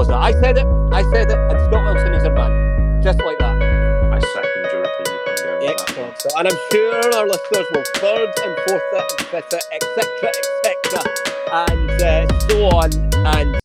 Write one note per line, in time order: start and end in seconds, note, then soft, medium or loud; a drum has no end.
0.00 0.29 C#5 medium
0.00 0.84 D#5 medium
0.09 0.31 G#1 loud
0.09 0.91 B4 loud
0.29 0.40 D#2 medium
0.29 1.12 C#5 medium
0.40 0.63 G#1 loud
0.61 0.70 B1 loud
0.71 1.55 G#1 loud
0.91 1.74 B4 medium
1.12 1.95 C#5 medium
1.33 1.53 D#5 medium
1.54 1.66 D#2 loud
1.54 2.36 D#5 medium
1.65 1.74 G#1 loud
1.74 2.07 G#1 loud
1.74 3.19 B4 loud
1.95 3.60 C#5 medium
2.06 2.15 F#1 loud
2.16 2.36 G#1 loud
2.36 2.69 G#1 loud
2.36 4.15 D#5 medium
2.68 2.77 F#1 loud
2.78 3.11 G#1 loud
3.09 3.19 A1 loud
3.19 3.39 B4 medium
3.40 3.70 G#1 loud
3.40 4.22 B4 loud
3.61 4.43 C#5 medium
3.71 3.94 G#1 loud
3.92 4.01 F#1 loud
4.02 4.22 G#1 loud
4.23 5.05 B4 loud
4.43 5.26 C#5 medium
4.64 4.84 D#5 medium
4.84 5.67 D#5 medium
5.05 6.50 B4 loud
5.05 closed hi-hat medium
5.26 6.91 C#5 medium
5.37 closed hi-hat medium
5.67 7.46 D#5 medium
5.78 closed hi-hat medium
5.88 clap loud
5.88 closed hi-hat medium
6.20 closed hi-hat medium
6.30 closed hi-hat medium
6.50 6.71 B4 medium
6.50 closed hi-hat medium
6.71 7.53 B4 loud
6.71 closed hi-hat medium
6.92 7.74 C#5 medium
7.03 closed hi-hat medium
7.12 closed hi-hat medium
7.33 closed hi-hat medium
7.54 8.36 B4 medium
7.54 closed hi-hat medium
7.74 8.57 C#5 medium
7.74 cross-stick medium
7.85 closed hi-hat medium
7.95 8.15 D#5 medium
7.95 clap loud
8.16 8.98 D#5 medium
8.37 9.81 B4 loud
8.37 closed hi-hat medium
8.57 10.22 C#5 medium
8.68 closed hi-hat medium
8.98 10.77 D#5 medium
9.09 closed hi-hat medium
9.19 clap loud
9.19 closed hi-hat medium
9.51 closed hi-hat medium
9.61 closed hi-hat medium
9.81 10.01 B4 medium
9.81 closed hi-hat medium
10.02 10.84 B4 loud
10.02 closed hi-hat medium
10.23 11.05 C#5 medium
10.34 closed hi-hat medium
10.43 closed hi-hat medium
10.64 closed hi-hat medium
10.85 11.67 B4 medium
10.85 clap medium
10.85 closed hi-hat medium
10.90 closed hi-hat medium
10.96 cross-stick medium
10.96 closed hi-hat medium
11.01 closed hi-hat medium
11.05 11.88 C#5 medium
11.05 cross-stick medium
11.16 closed hi-hat medium
11.26 11.46 D#5 medium
11.26 clap loud
11.47 12.29 D#5 medium
11.67 12.07 G#1 loud
11.67 13.12 B4 loud
11.67 kick loud
11.67 closed hi-hat medium
11.88 13.53 C#5 medium
11.99 closed hi-hat medium
12.09 12.29 G#1 loud
12.29 12.63 G#1 loud
12.29 13.60 D#5 loud
12.29 kick medium
12.40 closed hi-hat medium
12.50 clap loud
12.50 closed hi-hat medium
12.61 12.70 B1 loud
12.71 13.14 G#1 loud
12.71 kick loud
12.82 closed hi-hat medium
12.92 closed hi-hat medium
13.12 13.25 G#2 loud
13.12 13.33 B4 medium
13.12 closed hi-hat medium
13.23 13.33 G#1 loud
13.33 13.55 G#1 loud
13.33 13.60 B4 loud
13.33 kick loud
13.33 closed hi-hat medium
13.54 13.60 D#2 loud
13.54 13.60 C#5 medium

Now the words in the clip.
as that. I said it. I said it. And Scott Wilson is your man. Just like that. I second your opinion. I'm going with Excellent. that as well. So, and I'm sure our listeners will third and fourth it and fifth it, etc., etc., and uh, so on, and